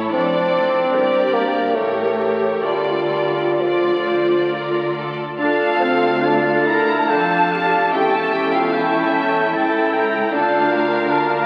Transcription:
Already playing: A1 A2 E4 A4 C#5
0.13 F1 F2 C4 D4 A4 D5
0.93 G1 G2 D4 G4 A#4 D5
1.34 A#3
1.75 A1 A2 A3 G4 A#4 C#5
2.65 D2 D3 G3 F4 A4 D5
3.59 F3 F4 A4 D5
4.06 C5
4.51 A#4
4.96 A4
5.39 D2 D4 F4 A4 F5 A5
5.80 C4 F5
6.23 D4 A4 F5 A5
6.66 E4 A#4 A#5
7.09 F1 F2 D4 F4 A4 F5 G5 A5
7.51 F4 G4 F5
7.93 E1 E2 C#4 E4 G4 A4 E5 G5
8.13 A4 A5
8.34 G4 G5
8.54 F4 F5
8.73 C#4 E4 A4 E5 G5 A5
9.13 G5 A5
9.54 C#2 E4 G5 A5
9.93 G5 A#5
10.32 D2 D4 F4 A4 F5 A5
10.71 A#4
11.09 D4 F5 A5

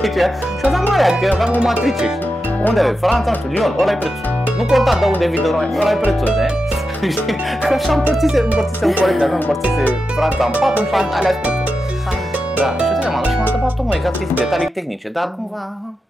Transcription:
Already playing: D2 D3 A3 D4 F#4
0.18 A3 D4 F#4, claves
0.41 D3 A3 D4 F#4 B4, cowbell
0.63 B1 A3 D4 F#4 G#4, cowbell
0.86 A4, muted steel-string acoustic guitar stroke, cowbell, claves
1.09 B4
1.31 E2 D3 A3 B3 F#4 A4, cowbell
1.47 G4
1.54 cowbell
1.62 F#4
1.76 B2 D3 G3 B3 E4 G4, cowbell, claves
1.98 D3 G3 B3 D4 E4
2.21 D3 G3 B3 E4, cowbell
2.44 A1 D3 G3 B3 E4, cowbell, claves
2.66 muted steel-string acoustic guitar stroke, cowbell
3.11 D2 E3 G3 C#4 E4, cowbell, claves
3.34 cowbell
3.56 D3 A3 D4 F#4, cowbell
3.79 A3 D4 F#4, claves
4.01 D3 A3 D4 F#4 B4, cowbell
4.23 B1 A3 D4 F#4, cowbell
4.46 C#5, muted steel-string acoustic guitar stroke, cowbell, claves
4.69 B4
4.91 E2 D3 A3 B3 F#4 A4, cowbell
5.14 cowbell
5.36 B2 D3 G3 B3 E4, cowbell, claves
5.59 D3 G3 B3 E4
5.81 D3 G3 B3 E4 D5, cowbell
6.03 A1 D3 G3 B3 E4, cowbell, claves
6.26 E5, muted steel-string acoustic guitar stroke, cowbell
6.49 D5
6.71 D2 E3 G3 C#4 E4 C#5, cowbell, claves
6.94 cowbell
7.16 D3 A3 D4 F#4, cowbell, maracas
7.39 A3 D4 F#4, claves, maracas
7.61 D3 A3 D4 F#4 D5, cowbell, maracas
7.84 B1 A3 D4 F#4, cowbell, maracas
8.06 E5, muted steel-string acoustic guitar stroke, cowbell, claves, maracas
8.29 D5, maracas
8.51 E2 D3 A3 B3 F#4 D5, cowbell, maracas
8.74 cowbell, maracas
8.96 B2 D3 G3 B3 E4, cowbell, claves, maracas
9.19 D3 G3 B3 E4, maracas
9.42 D3 G3 B3 E4, cowbell, maracas
9.64 A1 D3 G3 B3 E4 B4, cowbell, claves, maracas
9.86 A4, muted steel-string acoustic guitar stroke, cowbell, maracas
10.09 B4, maracas
10.31 D2 E3 G3 C#4 E4 C#5, cowbell, claves, maracas
10.54 D5, cowbell, maracas
10.76 D3 A3 D4 F#4 C#5, cowbell, maracas
10.99 A3 D4 E4 F#4, claves, maracas
11.21 D3 A3 D4 F#4 A4, cowbell, maracas
11.44 B1 A3 D4 F#4 D5, cowbell, maracas
11.67 C#5, muted steel-string acoustic guitar stroke, cowbell, claves, maracas
11.89 F#4, maracas
12.11 E2 D3 A3 B3 F#4 A4, cowbell, maracas
12.34 C#5, cowbell, maracas
12.56 B2 D3 G3 B3 E4 D5, cowbell, claves, maracas
12.79 D3 G3 B3 E4 E5, maracas
13.02 D3 G3 B3 E4 F#5, cowbell, maracas
13.24 A1 D3 G3 B3 E4 F#5, cowbell, claves, maracas
13.47 muted steel-string acoustic guitar stroke, cowbell, maracas
13.70 maracas
13.91 D2 E3 G3 C#4 E4, cowbell, claves, maracas
14.14 cowbell, high bongo, maracas
14.30 low bongo
14.37 D3 A3 D4 F#4, cowbell, maracas
14.59 A3 D4 F#4, maracas

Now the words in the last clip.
aici e Și aveam aia, adică aveam o matrice și Da, da, unde da. e? Franța, nu știu, Lyon, ăla e prețul. Nu conta de unde vii de noi, ăla e prețul, înțelegi? Și că așa împărțise, împărțise un coleg de-al meu, împărțise Franța în patru În și patru. alea sunt prețul. Fain. Da, și eu te-am și m-a întrebat omul exact chestii, detalii tehnice, dar cumva, aha,